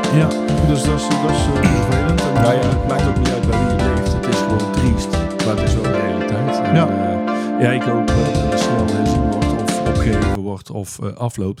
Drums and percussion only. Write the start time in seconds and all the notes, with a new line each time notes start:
0.04 snare, clap, closed hi-hat, tambourine
0.21 closed hi-hat
0.31 closed hi-hat, tambourine
0.48 snare, closed hi-hat
0.58 kick, closed hi-hat
0.75 closed hi-hat
0.85 kick, snare, closed hi-hat, tambourine
1.02 closed hi-hat
1.11 snare, clap, closed hi-hat, tambourine
1.29 closed hi-hat
1.38 kick, open hi-hat, tambourine
1.56 closed hi-hat
1.65 kick, closed hi-hat, tambourine
1.82 closed hi-hat
1.92 kick, closed hi-hat, tambourine
2.09 kick, closed hi-hat
2.18 snare, clap, closed hi-hat, tambourine
2.36 closed hi-hat
2.45 closed hi-hat, tambourine
2.63 snare, closed hi-hat
2.72 kick, closed hi-hat
2.89 closed hi-hat
2.99 kick, snare, closed hi-hat, tambourine
3.16 kick, closed hi-hat
3.26 snare, clap, closed hi-hat, tambourine
3.43 kick, closed hi-hat
3.52 open hi-hat, tambourine
3.70 closed hi-hat
3.79 kick, closed hi-hat, tambourine
3.97 closed hi-hat
4.06 kick, closed hi-hat, tambourine
4.23 closed hi-hat
4.32 snare, clap, closed hi-hat, tambourine
4.50 closed hi-hat
4.60 closed hi-hat, tambourine
4.77 snare, closed hi-hat
4.86 kick, closed hi-hat
5.04 closed hi-hat
5.13 kick, snare, closed hi-hat, tambourine
5.30 closed hi-hat
5.40 snare, clap, closed hi-hat, tambourine
5.58 closed hi-hat
5.67 kick, open hi-hat, tambourine
5.84 closed hi-hat
8.08 kick, closed hi-hat, crash, tambourine
8.26 closed hi-hat
8.35 kick, closed hi-hat, tambourine
8.52 closed hi-hat
8.61 snare, clap, closed hi-hat, tambourine
8.79 closed hi-hat
8.88 closed hi-hat, tambourine
9.06 snare, closed hi-hat
9.15 kick, closed hi-hat
9.32 closed hi-hat
9.42 kick, snare, closed hi-hat, tambourine
9.59 closed hi-hat
9.69 snare, clap, closed hi-hat, tambourine
9.86 closed hi-hat
9.95 kick, open hi-hat, tambourine
10.13 closed hi-hat
10.22 kick, closed hi-hat, tambourine